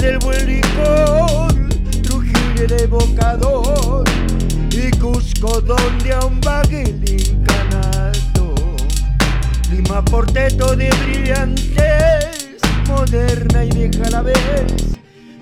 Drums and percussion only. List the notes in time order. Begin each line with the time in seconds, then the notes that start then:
0.21 closed hi-hat
0.33 closed hi-hat
0.35 closed hi-hat
0.39 closed hi-hat
0.64 snare, clap, closed hi-hat
0.85 closed hi-hat
0.97 closed hi-hat
1.07 closed hi-hat
1.28 open hi-hat
1.49 kick, closed hi-hat
1.71 kick, closed hi-hat
1.93 closed hi-hat
2.04 closed hi-hat
2.07 closed hi-hat
2.11 closed hi-hat
2.36 snare, clap, closed hi-hat
2.57 closed hi-hat
2.69 closed hi-hat
2.79 closed hi-hat
3.00 kick, open hi-hat
3.21 kick, closed hi-hat
3.43 kick, closed hi-hat
3.64 closed hi-hat
3.76 closed hi-hat
3.79 closed hi-hat
3.82 closed hi-hat
4.07 snare, clap, closed hi-hat
4.29 closed hi-hat
4.40 closed hi-hat
4.50 closed hi-hat
4.71 open hi-hat
4.93 kick, closed hi-hat
5.14 kick, closed hi-hat
5.36 closed hi-hat
5.47 closed hi-hat
5.50 closed hi-hat
5.54 closed hi-hat
5.79 snare, clap, closed hi-hat
6.00 closed hi-hat
6.12 closed hi-hat
6.21 closed hi-hat
6.43 kick, open hi-hat
6.64 kick, closed hi-hat
6.85 kick, closed hi-hat
7.07 closed hi-hat
7.18 closed hi-hat
7.21 closed hi-hat
7.25 closed hi-hat
7.50 snare, clap, closed hi-hat
7.71 closed hi-hat
7.83 closed hi-hat
7.93 closed hi-hat
8.14 open hi-hat
8.35 kick, closed hi-hat
8.57 kick, closed hi-hat
8.78 closed hi-hat
8.90 closed hi-hat
8.93 closed hi-hat
8.96 closed hi-hat
9.21 snare, clap, closed hi-hat
9.43 closed hi-hat
9.54 closed hi-hat
9.64 closed hi-hat
9.85 kick, open hi-hat
10.07 kick, closed hi-hat
10.28 kick, closed hi-hat
10.50 closed hi-hat
10.61 closed hi-hat
10.64 closed hi-hat
10.68 closed hi-hat
10.93 snare, clap, closed hi-hat
11.14 closed hi-hat
11.26 closed hi-hat
11.35 closed hi-hat
11.57 open hi-hat
11.78 kick, closed hi-hat
12.00 kick, closed hi-hat
12.21 closed hi-hat
12.33 closed hi-hat
12.36 closed hi-hat
12.39 closed hi-hat
12.64 snare, clap, closed hi-hat
12.86 closed hi-hat
12.97 closed hi-hat
13.07 closed hi-hat
13.28 kick, open hi-hat
13.50 kick, closed hi-hat
13.71 kick, closed hi-hat
13.93 closed hi-hat
14.04 closed hi-hat
14.07 closed hi-hat
14.11 closed hi-hat
14.36 snare, clap, closed hi-hat
14.57 closed hi-hat
14.69 closed hi-hat
14.78 closed hi-hat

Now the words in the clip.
del buen licor, Trujillo el evocador, y Cusco donde aún vague el incanato, Lima porteto de brillantes, moderna y vieja a la vez,